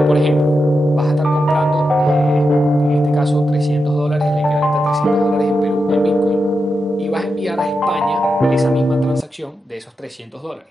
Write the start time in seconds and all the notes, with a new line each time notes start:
Already playing: D3 D4 D#5 F#5
0.00 F#4 A#4 C5 D5
1.25 A5 D6
1.48 D#5 A#5
1.90 C5 F#5
2.07 D3 D4 A4 C5 F5
2.50 D3 D4 A4 C5 F5
4.21 D5 G5
4.44 D5 A5
4.63 G5 C6
4.86 A5 D6
5.04 G3 D4 A4 A#4 F5
5.88 G3 D4 A4 A#4 D5
7.58 D5 A5
7.82 G5 C6
8.01 F5 A#5
8.23 D5 G5
8.40 C3 C4 E4 A#4 D5